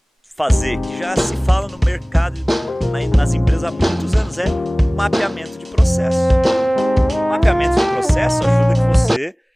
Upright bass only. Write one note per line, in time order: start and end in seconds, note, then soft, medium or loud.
0.50 0.80 F1 medium
1.16 1.46 C2 medium
2.15 2.45 C2 medium
2.81 3.10 B1 medium
3.14 3.44 A#1 medium
3.79 4.09 F2 medium
4.46 5.05 D#2 medium
5.78 6.37 F2 medium
6.97 7.09 D#2 medium
7.43 7.72 C2 medium
8.10 8.39 B1 medium
8.42 9.01 A#1 medium